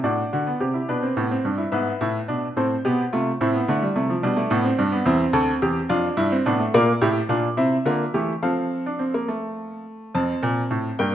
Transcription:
grand piano
0.04 A2 D4 F#4 D5
0.33 D3 F#4
0.47 B3
0.60 C3 C4 G4
0.74 E4
0.89 B2 D4 B4
1.03 C4
1.17 A2 B3
1.31 C4
1.45 G2 D4
1.58 E4
1.72 G#2 B3 B4 E5
2.01 A2 E4
2.28 B2 D4
2.56 A2 C4 A4 C5
2.85 B2 B3 G4
3.13 C3 A3 F4
3.41 A2 C4 E4
3.54 B3
3.68 D3 A3
3.82 G3
3.96 C3 A3
4.10 F3
4.23 B2 G3 D4
4.37 A3
4.50 A2 B3
4.64 C4
4.79 G2 D4
4.92 B3
5.06 E2 C4 E4
5.33 D2 A4
5.62 E2 G4
5.89 F2 D4 F4
6.17 G2 E4
6.32 C4
6.46 A2 B3 D4
6.60 A3
6.74 A#2 A#3 F4 D5
7.01 A2 E4 G4
7.29 A#2 D4 F4
7.57 C3 C4 E4 E5
7.85 D3 A#3 F4
8.14 E3 A3 G4
8.43 F3 C4 A4 F5
8.86 D4
8.99 C4
9.14 A#3
9.28 A3
10.14 F2 C4 A5
10.43 A#2
10.71 A2
10.99 G2 A#3 G5

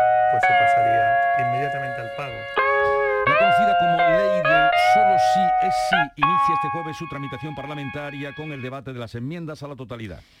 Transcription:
pedal steel guitar
Already playing: D#5 F#5
0.43 C#5 F#5
0.54 F5
2.57 G#4 C#5
3.09 C5
3.27 C5 F5
3.99 C5 E5
4.17 D#5
4.45 C#5 F5
4.72 D#5 F5
4.84 F#5
5.93 F5 G#5
6.23 G#5 C#6

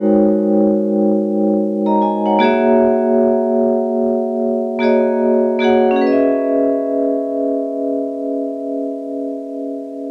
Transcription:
vibraphone
Already playing: G#3 D#4 F#4 A#4 C#5 G5
1.86 D#5 A#5
2.02 D#5 G#5
2.26 C#5 F#5
2.39 A#3 F#4 G#4 C#5
2.44 E5
4.79 A#3 F#4 G#4 C#5
4.84 D#5
5.59 A#3 F#4 G#4 C#5
5.64 F#5
5.91 C#4
5.96 G#4
6.01 B4
6.07 D#5
6.12 E5

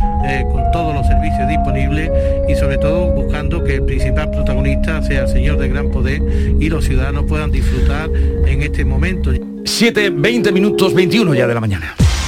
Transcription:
marimba
Already playing: G#3
0.02 B4 G#5
0.13 G#5
0.20 G#4 F#5
0.39 B4
0.57 A#2 F5
0.65 F5
0.71 F5
0.77 C#4 F5
0.85 F5
0.93 G#3 F5
0.98 F5
1.05 F5
1.12 F#3 F5
1.20 F5
1.27 F5
1.32 G#3 F5
1.41 F5
1.48 C#4 F5
1.54 F5
1.60 F5
1.69 G#4 D#5
1.87 C#4
2.06 F3 C#5
2.14 C#5
2.22 C#4 C#5
2.29 C#5
2.37 C#5
2.43 G#3 C#5
2.51 C#5
2.57 C#5
2.62 F#3 C#5
2.71 C#5
2.78 G#3 C#5
2.85 C#5
2.92 C#5
2.99 C#4 C#5
3.06 C#5
3.20 G#4 A#4
3.39 C#4
3.59 C#3 G#4
3.79 C#4
3.99 G#3 D#5
4.06 D#5
4.13 D#5
4.18 F#3 D#5
4.26 D#5
4.33 D#5
4.38 G#3 D#5
4.48 D#5
4.54 C#4 D#5
4.61 D#5
4.68 D#5
4.75 G#3 D#5
4.82 D#5
4.89 D#5
4.94 C#4 D#5
5.02 D#5
5.14 G#3 C#5
5.33 C#4
5.52 G#3 A#4
5.60 A#4
5.66 A#4
5.72 F#3 A#4
5.79 A#4
5.86 A#4
5.91 G#3 A#4
6.00 A#4
6.07 C#4 A#4
6.14 A#4
6.20 A#4
6.31 G#3 G#4
6.51 C#4
6.71 A#2 A#4
6.78 A#4
6.86 A#4
6.93 C#4 A#4
7.00 A#4
7.07 A#4
7.14 G#3 A#4
7.23 A#4
7.30 F#3 A#4
7.38 A#4
7.46 A#4
7.53 G#3 A#4
7.62 A#4
7.69 A#4
7.75 C#4 A#4
7.85 A#4
7.93 G#4 A#4
8.01 A#4
8.08 A#4
8.15 C#4 A#4
8.23 A#4
8.31 A#4
8.36 F3 A#4
8.45 A#4
8.53 C#4 A#4
8.59 A#4
8.68 A#4
8.75 G#3 A#4
8.83 A#4
8.91 A#4
8.96 F#3 A#4
9.06 A#4
9.14 G#3 A#4
9.21 A#4
9.27 A#4
9.35 C#4 A#4
9.42 A#4
9.58 G#4
9.77 C#4
9.97 D#3 C#4 F4
10.17 F#3
10.37 G#3 F4 G#4
10.45 F4 G#4
10.52 F4 G#4
10.57 F#3 F4 G#4
10.67 F4 G#4
10.74 F3 F4 G#4
10.80 F4 G#4
10.88 F4 G#4
10.95 F#3 F4 G#4
11.03 F4 G#4
11.14 G#3 F#4 A#4
11.33 F#3 A#4 C#5

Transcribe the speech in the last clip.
eh, con todos los servicios disponibles y sobre todo buscando que el principal protagonista sea el señor del Gran Poder y los ciudadanos puedan disfrutar en este momento. 7, 20 minutos, 21 ya de la mañana.